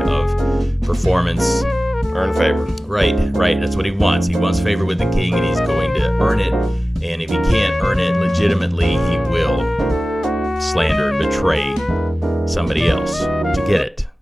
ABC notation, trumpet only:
X:1
M:3/4
L:1/8
Q:"Swing" 1/4=182
K:Bbm
V:1 name="Trumpet"
A4 z2 | z2 B d c B | =A4- A z | z6 |
z6 | z2 c e d c | B4- B z | z2 B d2 c |
d4 z2 | d2 c2 B2 | =A2 ^F3 A | e d c B A _c- |
_c z4 =d | d e2 f d e |]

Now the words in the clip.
of performance. Earn favor. Right, right. That's what he wants. He wants favor with the king and he's going to earn it. And if he can't earn it legitimately, he will slander and betray somebody else to get it,